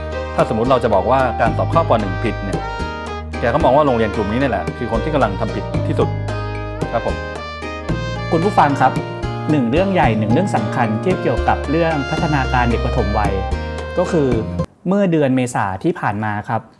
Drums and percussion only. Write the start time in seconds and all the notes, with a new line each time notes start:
0.13 high bongo, high conga
0.39 high bongo, high conga, claves
0.66 high bongo, high conga
0.93 high bongo, high conga
1.20 high bongo, high conga
1.46 low bongo, high conga, claves
1.73 low bongo, high conga
2.00 high bongo, high conga
2.26 high bongo, high conga, claves
2.53 high bongo, high conga
2.80 high conga
3.07 high bongo, high conga
3.34 high bongo, high conga, claves
3.60 high bongo, low bongo, high conga
3.87 high bongo, high conga
4.14 high bongo, high conga, claves
4.41 high conga
4.67 high bongo, high conga, claves
4.94 high bongo, high conga
5.21 high bongo, high conga
5.48 high bongo, high conga
5.74 high bongo, low bongo, high conga, claves
6.01 high bongo, high conga
6.28 high bongo, high conga
6.55 high bongo, high conga, claves
6.81 high bongo, high conga
7.08 high conga
7.35 high bongo, high conga
7.62 high bongo, high conga, claves
7.89 high bongo, low bongo, high conga
8.16 high bongo, high conga
8.42 high bongo, high conga, claves
8.69 high conga
8.96 high bongo, high conga, claves
9.23 high bongo, high conga
9.49 high bongo, high conga
9.76 high bongo, high conga
10.03 low bongo, high conga, claves
10.30 low bongo, high conga
10.56 high bongo, high conga
10.83 high bongo, high conga, claves
11.10 high bongo, high conga
11.37 high conga
11.64 high bongo, high conga
11.91 high bongo, high conga, claves
12.17 high bongo, low bongo, high conga
12.44 high bongo, high conga
12.71 high bongo, high conga, claves
12.98 high conga
13.24 high bongo, high conga, claves
13.51 high bongo, high conga
13.78 high bongo, high conga
14.05 high bongo, high conga
14.32 high bongo, low bongo, high conga, claves
14.59 high bongo, high conga